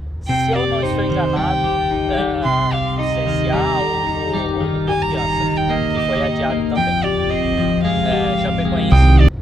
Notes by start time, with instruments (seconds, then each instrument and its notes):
0.28 clean electric guitar C3, violin G5
0.55 clean electric guitar G4, violin D5
0.82 clean electric guitar D#4, violin C5
1.10 clean electric guitar D#3
1.36 clean electric guitar G3, violin G5
1.64 clean electric guitar G4
1.91 clean electric guitar D#4
2.18 clean electric guitar G3
2.44 clean electric guitar C3, violin C6
2.72 clean electric guitar G4, violin F5
2.99 clean electric guitar D#4, violin D#5
3.26 clean electric guitar D#3
3.53 clean electric guitar G3, violin A#5
3.80 clean electric guitar G4
4.07 clean electric guitar D#4
4.34 clean electric guitar G3
4.61 clean electric guitar D#3
4.88 clean electric guitar G4, violin G#5
5.02 violin A#5
5.15 clean electric guitar D#4, violin A#5
5.42 clean electric guitar D#3
5.57 violin G5
5.69 clean electric guitar A#3, violin D#5
5.97 clean electric guitar G4
6.23 clean electric guitar D#4
6.50 clean electric guitar A#3
6.77 clean electric guitar F2, violin G5
7.03 clean electric guitar G4, violin D5
7.30 clean electric guitar C4, violin D#5
7.58 clean electric guitar F3
7.84 clean electric guitar G#3, violin F5
8.11 clean electric guitar G4
8.38 clean electric guitar C4
8.65 clean electric guitar G#3
8.92 fingered electric bass C2, clean electric guitar C3, ambient pad D#3 C4 D#4, violin G5, glockenspiel D#6
9.19 clean electric guitar G4, violin D5